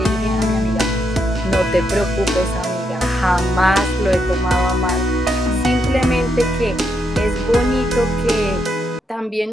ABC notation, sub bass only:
X:1
M:4/4
L:1/8
Q:1/4=80
K:E
V:1 name="Sub bass" clef=bass
A,,,2 A,,,3 A,,,2 z | B,,,2 B,,,3 B,,, B,,, B,,, | E,,,2 E,,,3 E,,,2 z |]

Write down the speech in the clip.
dije a mi amiga, no te preocupes, amiga, jamás lo he tomado a mal, simplemente que es bonito que también